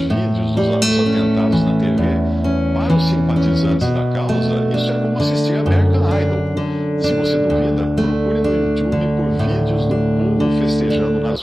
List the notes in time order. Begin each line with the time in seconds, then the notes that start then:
Already playing: A3
0.10 A2
0.57 G3
0.82 A3
1.06 C#4
1.52 E3
1.98 E2
2.44 C#4
2.90 E3
3.36 C#4
3.81 B2
4.29 A3
4.74 D4
5.20 D3
5.66 F#2
6.11 D4
6.57 D3
7.04 D4
7.50 D2
7.98 A3
8.44 D4
8.92 D3
9.39 A2
9.91 D4
10.40 D3
10.90 D4